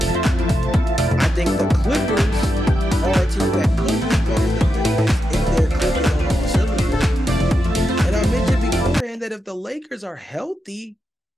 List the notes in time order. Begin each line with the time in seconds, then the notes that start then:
Already playing: F3 A3 C4 E4 F4 A4 E5 A5
0.01 F1, open hi-hat
0.14 F2 A3 C4 E4 F4 C5, closed hi-hat
0.25 F2, kick, clap, closed hi-hat
0.38 A3 C4 E4 F4 C5, closed hi-hat
0.49 F1, kick, open hi-hat
0.63 closed hi-hat
0.74 F2 A3 C4 E4 F4 A4, kick, closed hi-hat
0.87 closed hi-hat
0.98 F1 A3 C4 E4 F4 D5, open hi-hat
1.11 F1, closed hi-hat
1.22 F2, kick, clap, closed hi-hat
1.35 closed hi-hat
1.46 G2 G3 B3 D4 E4 A4 D5 G5, open hi-hat
1.59 G2, closed hi-hat
1.70 G1, kick, closed hi-hat
1.84 G3 B3 D4 E4 G4, closed hi-hat
1.94 G2, clap, open hi-hat
2.08 G1 G3 B3 D4 E4 A4, closed hi-hat
2.19 G1, kick, clap, closed hi-hat
2.32 G3 B3 D4 E4 A4, closed hi-hat
2.43 G2, kick, open hi-hat
2.57 closed hi-hat
2.67 G1 G3 B3 D4 E4 G4, kick, closed hi-hat
2.81 closed hi-hat
2.91 G2 G3 B3 D4 E4 B4, kick, open hi-hat
3.05 G2 A4, closed hi-hat
3.15 G1, kick, clap, closed hi-hat
3.29 closed hi-hat
3.39 G2 A3 B3 C4 E4 A4, open hi-hat
3.53 G2, closed hi-hat
3.64 A1 A3 B4 G5, kick, closed hi-hat, ride
3.77 A3 B3 C4 E4 G4, closed hi-hat
3.88 A2, open hi-hat, ride
4.01 A1 A3 B3 C4 E4 A4, closed hi-hat
4.12 A1, kick, clap, closed hi-hat, ride
4.25 A3 B3 C4 E4 A4, closed hi-hat
4.37 A2, kick, open hi-hat, ride
4.50 closed hi-hat
4.61 A1 A3 B3 C4 E4 G4, kick, closed hi-hat, ride
4.74 closed hi-hat
4.84 A2 A3 B3 C4 E4 B4, open hi-hat, ride
4.98 A2, closed hi-hat
5.09 A1, kick, clap, closed hi-hat, ride
5.22 closed hi-hat
5.33 D1 A3 C4 D4 F4 B4 F5, open hi-hat, ride
5.47 D1, closed hi-hat
5.57 D2, kick, closed hi-hat, ride
5.70 A3 C4 D4 F4 A4, closed hi-hat
5.81 D1, clap, open hi-hat, ride
5.95 D2 A3 C4 D4 F4 B4, closed hi-hat
6.05 D2, kick, clap, closed hi-hat, ride
6.19 A3 C4 D4 F4 B4, closed hi-hat
6.30 D1, kick, open hi-hat, ride
6.43 closed hi-hat
6.54 D2 A3 C4 D4 F4 A4, kick, closed hi-hat, ride
6.68 closed hi-hat
6.78 D1 A3 C4 D4 F4 C5, kick, open hi-hat, ride
6.92 D1 A4, closed hi-hat
7.02 D2, kick, clap, closed hi-hat, ride
7.16 closed hi-hat
7.27 F1 F3 A3 C4 E4 F4 C5 D5 E5 A5, open hi-hat, ride
7.40 F1, closed hi-hat
7.51 F2, kick, closed hi-hat, ride
7.64 A3 C4 E4 F4 A4, closed hi-hat
7.75 F1, open hi-hat, ride
7.88 F2 A3 C4 E4 F4 C5, closed hi-hat
7.99 F2, kick, clap, closed hi-hat, ride
8.13 A3 C4 E4 F4 C5, closed hi-hat
8.24 F1, kick, open hi-hat, ride
8.37 closed hi-hat
8.48 F2 A3 C4 E4 F4 A4, kick, closed hi-hat, ride
8.61 closed hi-hat
8.72 F1 A3 C4 E4 F4 D5, open hi-hat, ride
8.86 F1, closed hi-hat
8.96 F2, kick, clap, closed hi-hat, ride